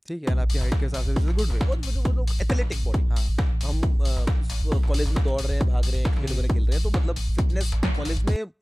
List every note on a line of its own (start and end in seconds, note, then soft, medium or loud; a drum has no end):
0.27 kick loud
0.27 closed hi-hat medium
0.39 0.49 A1 medium
0.50 0.60 A1 loud
0.50 closed hi-hat medium
0.50 open hi-hat loud
0.61 0.72 A1 medium
0.61 snare soft
0.72 kick loud
0.72 snare loud
0.72 closed hi-hat medium
0.83 0.93 A1 medium
0.94 1.05 A1 medium
0.94 snare soft
0.94 closed hi-hat medium
0.94 open hi-hat medium
1.06 1.16 A1 medium
1.16 kick loud
1.16 open hi-hat medium
1.28 1.38 A1 medium
1.28 snare soft
1.38 1.49 A1 loud
1.38 closed hi-hat medium
1.38 open hi-hat loud
1.50 1.61 A1 medium
1.50 snare soft
1.61 kick loud
1.61 snare loud
1.61 closed hi-hat medium
1.72 1.82 A1 medium
1.72 closed hi-hat soft
1.83 1.94 A1 loud
1.83 closed hi-hat medium
1.83 open hi-hat medium
1.94 2.05 A1 medium
2.05 kick loud
2.05 closed hi-hat medium
2.17 2.27 A1 medium
2.27 2.38 A1 loud
2.27 closed hi-hat medium
2.27 open hi-hat loud
2.39 2.49 A1 medium
2.39 closed hi-hat soft
2.50 kick loud
2.50 snare loud
2.50 closed hi-hat medium
2.61 2.71 A1 medium
2.61 snare medium
2.72 2.83 A1 loud
2.72 closed hi-hat medium
2.72 open hi-hat medium
2.83 2.94 A1 medium
2.94 kick loud
2.94 closed hi-hat medium
3.06 3.16 A1 medium
3.16 3.27 A1 loud
3.16 closed hi-hat medium
3.16 open hi-hat loud
3.28 3.38 A1 medium
3.38 kick loud
3.38 snare loud
3.38 closed hi-hat medium
3.50 3.60 A1 medium
3.61 3.72 A1 loud
3.61 closed hi-hat medium
3.61 open hi-hat medium
3.72 3.83 A1 medium
3.83 kick loud
3.83 closed hi-hat medium
3.94 4.05 A1 medium
4.05 4.16 A1 loud
4.05 closed hi-hat medium
4.05 open hi-hat loud
4.17 4.27 A1 medium
4.17 snare soft
4.27 kick loud
4.27 snare loud
4.27 closed hi-hat medium
4.39 4.49 A1 medium
4.50 4.61 A1 loud
4.50 snare soft
4.50 closed hi-hat medium
4.50 open hi-hat loud
4.61 4.72 A1 medium
4.72 kick loud
4.72 open hi-hat medium
4.83 4.93 A1 medium
4.83 snare soft
4.94 5.05 A1 loud
4.94 closed hi-hat medium
4.94 open hi-hat loud
5.05 5.16 A1 medium
5.05 snare soft
5.16 kick loud
5.16 snare loud
5.16 closed hi-hat medium
5.28 5.38 A1 medium
5.28 closed hi-hat soft
5.38 5.49 A1 loud
5.38 closed hi-hat medium
5.38 open hi-hat loud
5.50 5.61 A1 medium
5.61 kick loud
5.61 closed hi-hat medium
5.72 5.82 A1 medium
5.83 5.94 A1 medium
5.83 closed hi-hat medium
5.83 open hi-hat loud
5.94 6.05 A1 medium
5.94 closed hi-hat soft
6.05 kick loud
6.05 snare loud
6.05 closed hi-hat medium
6.17 6.27 A1 medium
6.17 snare medium
6.27 6.38 A1 medium
6.27 closed hi-hat medium
6.27 open hi-hat medium
6.39 6.49 A1 medium
6.50 kick loud
6.50 closed hi-hat medium
6.61 6.71 A1 medium
6.72 6.83 A1 medium
6.72 closed hi-hat medium
6.72 open hi-hat loud
6.83 6.94 A1 medium
6.94 kick loud
6.94 snare loud
6.94 closed hi-hat medium
7.06 7.16 A1 medium
7.16 7.27 A1 loud
7.16 closed hi-hat medium
7.16 open hi-hat medium
7.28 7.38 A1 medium
7.38 kick loud
7.38 closed hi-hat medium
7.50 7.60 A1 medium
7.50 closed hi-hat soft
7.61 7.71 A1 loud
7.61 closed hi-hat medium
7.61 open hi-hat loud
7.72 7.83 A1 medium
7.72 snare soft
7.72 closed hi-hat soft
7.83 kick loud
7.83 snare loud
7.83 closed hi-hat medium
7.94 8.05 A1 medium
7.94 closed hi-hat soft
8.05 8.16 A1 loud
8.05 snare soft
8.05 closed hi-hat medium
8.05 open hi-hat medium
8.17 8.27 A1 medium
8.17 closed hi-hat soft
8.27 kick loud
8.27 closed hi-hat medium
8.27 open hi-hat medium